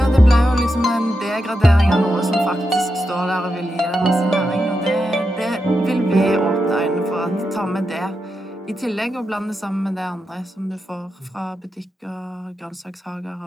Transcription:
Already playing: log drum bass C2, grand piano G3 C4 D4 D#4 C5, synth pluck A#5
0.18 log drum bass C2
0.31 synth pluck D6
0.57 log drum bass D2, synth pluck D6
0.84 synth pluck C6
1.64 log drum bass D#2, synth pluck F5
1.80 synth pluck G5
1.87 grand piano F#3 C4 D4
1.92 grand piano D#4 A4, synth pluck A5
2.33 synth pluck F5
2.72 synth pluck F#5
3.79 synth pluck F5
3.94 synth pluck F#5
4.01 grand piano F#3 C4 D4
4.06 grand piano D#4 C5, synth pluck F#5
4.33 synth pluck D5
4.86 synth pluck C5
5.13 synth pluck D5
5.64 grand piano F#3 C4 D4 D#4 A4
6.12 grand piano G3 A#3
6.19 grand piano D4 F4
6.27 grand piano A4

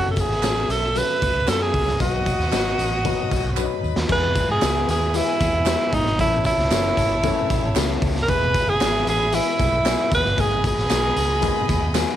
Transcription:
Already playing: fingered electric bass F#1, upright piano F#3 C#4 A4, violin section E5 E6
0.11 tenor saxophone A4
0.16 tenor saxophone G#4, kick, closed hi-hat, tambourine
0.29 fingered electric bass G#1, snare
0.42 fingered electric bass A1, upright piano F#3 C#4 A4, snare, clap, closed hi-hat, tambourine, high conga
0.69 fingered electric bass B1, tenor saxophone A4, closed hi-hat, tambourine
0.94 upright piano F#3 C#4 A4, tenor saxophone B4, closed hi-hat, tambourine, muted conga, low conga
1.22 fingered electric bass C#2, kick, closed hi-hat, tambourine, muted conga
1.35 fingered electric bass C#2
1.46 fingered electric bass F#2, upright piano F#3 C#4 G#4, tenor saxophone A4, snare, clap, closed hi-hat, tambourine, high conga
1.54 upright piano A4
1.62 tenor saxophone G#4
1.74 fingered electric bass C#2, kick, open hi-hat
1.87 snare, high conga
1.99 fingered electric bass B1, upright piano F#3 D#4 B4, tenor saxophone F#4, violin section D#5 D#6, kick, closed hi-hat, tambourine, muted conga
2.26 kick, closed hi-hat, tambourine
2.39 fingered electric bass D#2, snare
2.51 fingered electric bass G#1, upright piano F#3 D#4 B4, snare, clap, closed hi-hat, tambourine, high conga
2.79 fingered electric bass A1, closed hi-hat, tambourine
3.04 upright piano F#3 D#4 B4, kick, closed hi-hat, tambourine, muted conga, low conga
3.31 fingered electric bass B1, kick, closed hi-hat, tambourine, muted conga
3.44 fingered electric bass B1
3.56 upright piano F#3 D4 B4, violin section B4 B5, clap, tambourine, high conga
3.63 upright piano D#4
3.83 fingered electric bass D#2, tambourine
3.96 fingered electric bass D#2, snare, high conga
4.08 fingered electric bass E2, upright piano E3 G#3 B3 G#4, violin section E4 B4 G#5, kick, crash, tambourine, muted conga
4.12 tenor saxophone B4
4.35 kick, closed hi-hat, tambourine
4.49 fingered electric bass G#2, tenor saxophone G#4
4.61 fingered electric bass C#2, upright piano E3 G#3 B3 G4, snare, clap, closed hi-hat, tambourine, high conga
4.69 upright piano G#4
4.88 fingered electric bass D#2, tenor saxophone G#4, closed hi-hat, tambourine
5.14 upright piano E3 G#3 B3 G4, tenor saxophone E4, closed hi-hat, tambourine
5.21 upright piano G#4
5.41 fingered electric bass E2, kick, closed hi-hat, tambourine, muted conga
5.53 fingered electric bass E2
5.65 upright piano E3 G#3 B3 G4, snare, clap, closed hi-hat, tambourine, high conga
5.72 upright piano G#4
5.80 high conga
5.92 fingered electric bass G#2, tenor saxophone D#4, kick, closed hi-hat, tambourine
6.05 fingered electric bass G#1, snare, high conga
6.19 fingered electric bass A1, upright piano E3 A3 C#4 A4, violin section E4 C#5 A5, tenor saxophone E4, kick, closed hi-hat, tambourine, muted conga
6.44 tenor saxophone E4, kick, closed hi-hat, tambourine
6.58 fingered electric bass C#2, snare
6.70 fingered electric bass F#1, upright piano E3 A3 C#4 A4, snare, clap, closed hi-hat, tambourine, high conga
6.97 fingered electric bass G#1, kick, closed hi-hat, tambourine
7.23 upright piano E3 A3 C#4 A4, kick, closed hi-hat, tambourine, muted conga
7.50 fingered electric bass A1, kick, closed hi-hat, tambourine, muted conga
7.63 fingered electric bass A1
7.75 fingered electric bass C#2, upright piano E3 A3 C#4 A4, snare, clap, closed hi-hat, tambourine, high conga
7.89 high conga
8.02 fingered electric bass C#2, kick, open hi-hat, tambourine
8.15 snare, high conga
8.22 tenor saxophone A#4
8.28 fingered electric bass E1, upright piano E3 G#3 B3 G#4, violin section G#4 E5 B5, tenor saxophone B4, kick, closed hi-hat, tambourine, muted conga
8.54 kick, closed hi-hat, tambourine
8.67 fingered electric bass F#1, tenor saxophone G#4
8.80 fingered electric bass G#1, upright piano E3 G#3 B3 G4, snare, clap, closed hi-hat, tambourine, high conga
8.89 upright piano G#4
9.07 fingered electric bass A1, tenor saxophone G#4, closed hi-hat, tambourine
9.32 upright piano E3 G#3 B3 G#4, tenor saxophone E4, closed hi-hat, tambourine, muted conga
9.59 fingered electric bass B1, kick, closed hi-hat, tambourine, muted conga
9.72 fingered electric bass B1
9.85 upright piano E3 G#3 B3 G#4, snare, clap, closed hi-hat, tambourine, high conga
9.99 high conga
10.12 fingered electric bass D#2, tenor saxophone B4, kick, closed hi-hat, tambourine
10.25 fingered electric bass G1, snare, high conga
10.37 fingered electric bass G#1, upright piano D#3 G#3 B3 G#4, violin section G#4 D#5 B5, tenor saxophone G#4, kick, closed hi-hat, tambourine, muted conga
10.64 tenor saxophone G#4, kick, closed hi-hat, tambourine
10.77 fingered electric bass A1, snare
10.89 fingered electric bass B1, upright piano D#3 G#3 B3 G#4, snare, clap, closed hi-hat, tambourine, high conga
11.16 fingered electric bass C#2, closed hi-hat, tambourine
11.41 upright piano D#3 G#3 B3 G#4, kick, closed hi-hat, tambourine, muted conga
11.69 fingered electric bass D#2, kick, closed hi-hat, tambourine, muted conga
11.81 fingered electric bass D#2
11.94 upright piano D#3 G#3 A3 G#4, snare, clap, closed hi-hat, tambourine, high conga
12.02 upright piano B3
12.09 high conga

